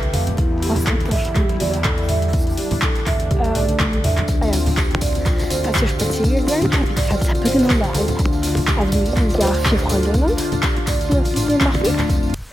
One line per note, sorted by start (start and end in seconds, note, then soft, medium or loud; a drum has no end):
0.00 0.34 D3 medium
0.00 0.34 A3 medium
0.00 0.36 G4 medium
0.00 closed hi-hat soft
0.00 high conga medium
0.13 0.33 F2 medium
0.13 0.26 F5 loud
0.13 open hi-hat medium
0.13 muted conga medium
0.13 high conga medium
0.27 closed hi-hat soft
0.27 low conga medium
0.37 1.07 E2 loud
0.37 12.05 D3 medium
0.37 4.24 G3 medium
0.37 2.31 E4 medium
0.37 0.51 E4 medium
0.37 kick loud
0.37 closed hi-hat medium
0.37 muted conga medium
0.62 0.75 G4 medium
0.62 open hi-hat medium
0.62 muted conga soft
0.75 open hi-hat medium
0.75 high conga medium
0.75 low conga medium
0.87 0.99 A4 medium
0.87 kick loud
0.87 clap loud
0.87 closed hi-hat medium
1.00 closed hi-hat soft
1.00 muted conga medium
1.11 1.56 E2 loud
1.11 1.24 E5 loud
1.11 kick medium
1.11 mid tom medium
1.11 open hi-hat medium
1.24 closed hi-hat soft
1.24 muted conga soft
1.35 1.48 G4 loud
1.35 kick loud
1.35 clap medium
1.35 closed hi-hat medium
1.35 low conga medium
1.49 closed hi-hat soft
1.49 muted conga medium
1.60 2.54 E2 loud
1.60 1.68 D5 loud
1.60 open hi-hat medium
1.60 high conga medium
1.74 closed hi-hat soft
1.74 muted conga soft
1.84 1.97 A4 medium
1.84 kick loud
1.84 clap loud
1.84 closed hi-hat medium
1.84 mid tom loud
1.84 high conga loud
1.98 closed hi-hat soft
2.09 2.21 E5 loud
2.09 mid tom medium
2.09 open hi-hat medium
2.09 muted conga medium
2.22 closed hi-hat soft
2.33 4.27 D4 medium
2.33 2.46 E4 medium
2.33 kick loud
2.33 closed hi-hat medium
2.33 muted conga medium
2.47 closed hi-hat soft
2.57 2.70 G4 medium
2.57 open hi-hat medium
2.57 muted conga soft
2.71 open hi-hat medium
2.71 high conga medium
2.71 low conga loud
2.82 2.94 A4 medium
2.82 kick loud
2.82 clap loud
2.82 closed hi-hat medium
2.95 closed hi-hat soft
2.95 muted conga medium
3.06 3.51 E2 loud
3.06 3.19 E5 loud
3.06 kick medium
3.06 clap medium
3.06 mid tom medium
3.06 open hi-hat medium
3.20 closed hi-hat soft
3.20 muted conga soft
3.31 3.43 G4 loud
3.31 kick loud
3.31 closed hi-hat medium
3.31 high tom medium
3.31 high conga medium
3.31 low conga medium
3.44 closed hi-hat soft
3.44 high tom medium
3.44 muted conga medium
3.55 3.74 B1 medium
3.55 3.63 D5 loud
3.55 mid tom loud
3.55 open hi-hat loud
3.55 high conga medium
3.69 closed hi-hat soft
3.69 mid tom medium
3.69 muted conga soft
3.80 3.92 A4 medium
3.80 kick loud
3.80 clap loud
3.80 closed hi-hat medium
3.80 mid tom medium
3.93 closed hi-hat soft
3.93 high conga medium
4.04 4.23 E2 medium
4.04 4.16 E5 loud
4.04 mid tom loud
4.04 open hi-hat medium
4.04 muted conga medium
4.04 high conga loud
4.18 clap medium
4.18 closed hi-hat soft
4.18 mid tom medium
4.18 low conga loud
4.28 4.97 D2 loud
4.28 8.15 C4 medium
4.28 4.41 D4 medium
4.28 12.34 F4 medium
4.28 kick loud
4.28 closed hi-hat medium
4.28 tambourine soft
4.28 muted conga medium
4.42 tambourine soft
4.53 4.65 F4 medium
4.53 open hi-hat loud
4.53 tambourine loud
4.53 muted conga soft
4.66 open hi-hat medium
4.66 tambourine soft
4.66 high conga medium
4.66 low conga loud
4.77 4.89 G4 medium
4.77 kick loud
4.77 clap loud
4.77 closed hi-hat medium
4.77 tambourine medium
4.90 closed hi-hat soft
4.90 muted conga soft
5.01 5.46 D2 loud
5.01 5.14 D5 loud
5.01 kick medium
5.01 mid tom medium
5.01 open hi-hat medium
5.01 tambourine medium
5.15 closed hi-hat soft
5.15 tambourine soft
5.15 muted conga soft
5.25 5.38 F4 loud
5.25 kick loud
5.25 clap medium
5.25 closed hi-hat medium
5.25 tambourine medium
5.25 low conga medium
5.39 closed hi-hat soft
5.39 tambourine soft
5.39 muted conga medium
5.50 6.43 D2 loud
5.50 5.58 C5 loud
5.50 open hi-hat loud
5.50 tambourine loud
5.50 high conga medium
5.63 closed hi-hat soft
5.63 tambourine soft
5.63 muted conga soft
5.74 5.87 G4 medium
5.74 kick loud
5.74 clap loud
5.74 closed hi-hat medium
5.74 mid tom medium
5.74 tambourine medium
5.74 high conga loud
5.89 closed hi-hat soft
5.89 tambourine soft
5.99 6.07 A4 medium
5.99 mid tom medium
5.99 open hi-hat loud
5.99 tambourine medium
5.99 muted conga medium
6.13 closed hi-hat soft
6.13 tambourine soft
6.23 6.36 D4 medium
6.23 kick loud
6.23 closed hi-hat medium
6.23 tambourine medium
6.23 muted conga medium
6.37 tambourine soft
6.48 6.60 F4 medium
6.48 open hi-hat medium
6.48 tambourine medium
6.48 muted conga soft
6.61 closed hi-hat soft
6.61 tambourine soft
6.61 high conga medium
6.61 low conga loud
6.72 6.84 G4 medium
6.72 kick loud
6.72 clap loud
6.72 closed hi-hat medium
6.72 tambourine medium
6.86 closed hi-hat soft
6.86 muted conga medium
6.97 7.41 D2 loud
6.97 7.09 D5 loud
6.97 kick medium
6.97 clap medium
6.97 mid tom medium
6.97 open hi-hat loud
6.97 tambourine medium
7.10 closed hi-hat soft
7.10 tambourine soft
7.10 muted conga soft
7.21 7.33 F4 loud
7.21 kick loud
7.21 closed hi-hat medium
7.21 tambourine medium
7.21 high conga medium
7.35 closed hi-hat soft
7.35 tambourine soft
7.35 muted conga medium
7.45 7.64 A1 medium
7.45 7.53 C5 loud
7.45 mid tom medium
7.45 open hi-hat loud
7.45 tambourine loud
7.59 closed hi-hat soft
7.59 tambourine soft
7.59 muted conga soft
7.70 7.82 G4 medium
7.70 kick loud
7.70 clap loud
7.70 closed hi-hat medium
7.70 tambourine medium
7.84 closed hi-hat soft
7.84 tambourine soft
7.84 high conga medium
7.94 8.13 D2 medium
7.94 8.02 A4 medium
7.94 open hi-hat medium
7.94 tambourine medium
7.94 muted conga medium
7.94 high conga loud
8.08 closed hi-hat soft
8.08 tambourine soft
8.08 low conga loud
8.19 8.88 D2 loud
8.19 8.32 D4 medium
8.19 12.05 D4 medium
8.19 kick loud
8.19 closed hi-hat medium
8.19 tambourine medium
8.19 muted conga medium
8.33 tambourine soft
8.43 8.55 F4 medium
8.43 open hi-hat medium
8.43 tambourine medium
8.43 muted conga soft
8.57 open hi-hat medium
8.57 tambourine soft
8.57 high conga loud
8.57 low conga medium
8.68 8.80 G4 medium
8.68 kick loud
8.68 clap loud
8.68 closed hi-hat medium
8.68 tambourine medium
8.81 closed hi-hat soft
8.81 muted conga soft
8.92 9.36 D2 loud
8.92 9.04 D5 loud
8.92 kick medium
8.92 mid tom medium
8.92 open hi-hat medium
8.92 tambourine loud
9.05 closed hi-hat soft
9.05 tambourine soft
9.05 muted conga soft
9.17 9.29 F4 loud
9.17 kick loud
9.17 clap medium
9.17 closed hi-hat medium
9.17 tambourine medium
9.17 low conga medium
9.29 closed hi-hat soft
9.29 tambourine soft
9.29 muted conga medium
9.41 10.34 D2 loud
9.41 9.48 C5 loud
9.41 open hi-hat medium
9.41 tambourine medium
9.41 high conga medium
9.54 closed hi-hat soft
9.54 tambourine soft
9.54 muted conga soft
9.65 9.77 G4 medium
9.65 kick loud
9.65 clap loud
9.65 closed hi-hat medium
9.65 mid tom medium
9.65 tambourine medium
9.65 high conga loud
9.79 closed hi-hat soft
9.79 tambourine soft
9.89 9.97 A4 medium
9.89 mid tom medium
9.89 open hi-hat medium
9.89 tambourine loud
9.89 muted conga soft
10.03 closed hi-hat soft
10.03 tambourine soft
10.14 10.27 D4 medium
10.14 kick loud
10.14 closed hi-hat medium
10.14 tambourine medium
10.14 muted conga soft
10.28 tambourine soft
10.38 10.50 F4 medium
10.38 open hi-hat medium
10.38 tambourine loud
10.38 muted conga soft
10.52 closed hi-hat soft
10.52 tambourine soft
10.52 high conga medium
10.52 low conga medium
10.63 10.75 G4 medium
10.63 kick loud
10.63 clap loud
10.63 closed hi-hat medium
10.63 tambourine medium
10.76 closed hi-hat soft
10.76 muted conga soft
10.87 11.31 D2 medium
10.87 10.99 D5 loud
10.87 kick medium
10.87 clap medium
10.87 mid tom medium
10.87 open hi-hat medium
10.87 tambourine loud
11.01 closed hi-hat soft
11.01 tambourine soft
11.01 muted conga soft
11.11 11.24 F4 loud
11.11 kick loud
11.11 closed hi-hat medium
11.11 tambourine medium
11.11 high conga medium
11.25 open hi-hat medium
11.25 tambourine soft
11.25 muted conga medium
11.36 11.55 A1 medium
11.36 11.49 D4 medium
11.36 mid tom loud
11.36 open hi-hat medium
11.36 tambourine medium
11.49 closed hi-hat soft
11.49 tambourine soft
11.49 muted conga soft
11.61 11.79 A1 medium
11.61 kick loud
11.61 clap loud
11.61 closed hi-hat medium
11.61 tambourine medium
11.74 11.84 D5 loud
11.74 closed hi-hat soft
11.74 tambourine soft
11.74 high conga medium
11.84 12.03 D2 medium
11.84 11.98 D4 loud
11.84 open hi-hat medium
11.84 tambourine medium
11.84 muted conga medium
11.84 high conga loud
11.98 12.04 A3 loud
11.98 clap medium
11.98 closed hi-hat soft
11.98 tambourine soft
11.98 low conga loud
12.09 12.34 F2 loud
12.09 12.34 D3 medium
12.09 12.34 A3 medium
12.09 12.22 F4 medium
12.09 kick loud
12.09 closed hi-hat medium
12.09 tambourine medium
12.09 muted conga medium
12.23 tambourine soft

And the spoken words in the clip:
Was hat er schon wieder? Ähm, ah ja. Als wir spazieren gegangen habe ich halt Zeppe genommen, weil eigentlich hat. Also wir sind ja vier Freundinnen, die was mit denen machen.